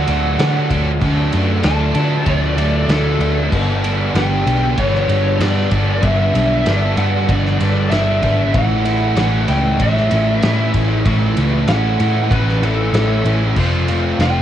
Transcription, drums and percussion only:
0.07 ride medium
0.39 snare loud
0.39 ride loud
0.70 kick medium
0.70 ride medium
1.01 kick loud
1.01 ride loud
1.33 ride medium
1.63 snare loud
1.63 ride loud
1.95 ride medium
2.26 kick loud
2.26 ride loud
2.58 ride medium
2.89 snare loud
2.89 ride loud
3.21 ride medium
3.52 kick loud
3.52 crash loud
3.84 ride medium
4.15 snare loud
4.15 ride loud
4.47 ride medium
4.78 kick loud
4.78 ride loud
4.95 snare soft
5.09 ride medium
5.41 snare loud
5.41 ride loud
5.71 kick medium
5.71 ride medium
6.03 kick loud
6.03 ride loud
6.35 ride medium
6.66 snare loud
6.66 ride loud
6.97 ride medium
7.29 kick loud
7.29 ride loud
7.46 snare soft
7.61 ride medium
7.92 snare loud
7.92 ride loud
8.23 kick medium
8.23 ride medium
8.54 kick loud
8.54 ride loud
8.86 ride medium
9.17 snare loud
9.17 ride loud
9.48 ride medium
9.80 kick loud
9.80 ride loud
9.97 snare soft
10.11 ride medium
10.42 snare loud
10.42 ride loud
10.74 kick medium
10.74 ride medium
11.05 kick loud
11.05 ride loud
11.37 ride medium
11.68 snare loud
11.68 ride loud
12.00 ride medium
12.31 kick loud
12.31 ride loud
12.49 snare soft
12.63 ride medium
12.94 snare loud
12.94 ride loud
13.25 ride medium
13.56 kick loud
13.56 crash loud
13.88 ride medium
14.20 snare loud
14.20 ride medium

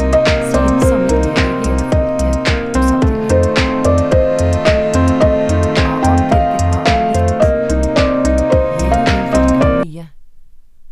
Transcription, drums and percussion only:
0.13 closed hi-hat soft
0.27 kick loud
0.27 clap loud
0.27 closed hi-hat soft
0.54 closed hi-hat medium
0.68 closed hi-hat soft
0.82 kick loud
0.82 closed hi-hat soft
1.09 closed hi-hat medium
1.23 closed hi-hat soft
1.37 kick loud
1.37 clap loud
1.37 closed hi-hat soft
1.64 closed hi-hat medium
1.78 closed hi-hat soft
1.92 kick loud
1.92 closed hi-hat soft
2.19 closed hi-hat medium
2.33 closed hi-hat soft
2.46 kick loud
2.46 clap loud
2.46 closed hi-hat soft
2.74 closed hi-hat medium
2.88 closed hi-hat soft
3.02 kick loud
3.02 closed hi-hat soft
3.29 closed hi-hat medium
3.43 closed hi-hat soft
3.57 kick loud
3.57 clap loud
3.57 closed hi-hat soft
3.85 closed hi-hat medium
3.98 closed hi-hat soft
4.12 kick loud
4.12 closed hi-hat soft
4.39 closed hi-hat medium
4.53 closed hi-hat soft
4.67 kick loud
4.67 clap loud
4.67 closed hi-hat soft
4.94 closed hi-hat medium
5.08 closed hi-hat soft
5.22 kick loud
5.22 closed hi-hat soft
5.49 closed hi-hat medium
5.63 closed hi-hat soft
5.77 kick loud
5.77 clap medium
5.77 closed hi-hat soft
6.05 closed hi-hat medium
6.18 closed hi-hat soft
6.32 kick loud
6.32 closed hi-hat soft
6.59 closed hi-hat medium
6.73 closed hi-hat soft
6.87 kick loud
6.87 clap loud
6.87 closed hi-hat soft
7.14 closed hi-hat medium
7.28 closed hi-hat soft
7.42 kick loud
7.42 closed hi-hat soft
7.70 closed hi-hat medium
7.83 closed hi-hat soft
7.97 kick loud
7.97 clap medium
7.97 closed hi-hat soft
8.25 closed hi-hat medium
8.38 closed hi-hat soft
8.52 kick loud
8.52 closed hi-hat soft
8.79 closed hi-hat medium
8.94 closed hi-hat soft
9.07 kick loud
9.07 clap medium
9.07 closed hi-hat soft
9.35 closed hi-hat medium
9.48 closed hi-hat soft
9.62 kick medium
9.62 closed hi-hat soft

